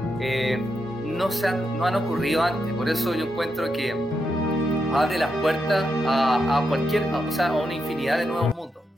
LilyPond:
<<
  \new Staff \with { instrumentName = "Violin section" } { \time 3/4 \key bes \minor \tempo 4 = 84 des''2.~ | des''2. | ees''2.~ | ees''2~ ees''8 r8 | }
  \new Staff \with { instrumentName = "Violin section" } { \time 3/4 \key bes \minor aes'2.~ | aes'2. | g'2.~ | g'2~ g'8 r8 | }
  \new Staff \with { instrumentName = "Grand piano" } { \time 3/4 \key bes \minor bes,,8 aes8 f'8 aes'8 des''8 aes'8 | bes,,8 aes8 f'8 aes'8 des''8 aes'8 | ees,8 g8 ees'8 g'8 bes'8 g'8 | ees,8 g8 ees'8 g'8 bes'8 g'8 | }
  \new Staff \with { instrumentName = "Viola section" } { \time 3/4 \key bes \minor bes2.~ | bes2. | bes2.~ | bes2~ bes8 r8 | }
  \new Staff \with { instrumentName = "Harp" } { \time 3/4 \key bes \minor <bes, aes des' f'>2.~ | <bes, aes des' f'>2. | <ees g bes ees'>2.~ | <ees g bes ees'>2. | }
  \new Staff \with { instrumentName = "Cello section" } { \clef bass \time 3/4 \key bes \minor bes,2.~ | bes,2. | ees2.~ | ees2~ ees8 r8 | }
>>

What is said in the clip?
eh, no, se han, no han ocurrido antes. Por eso yo encuentro que nos abre las puertas a, cualquier, o sea, a una infinidad de nuevos mundos.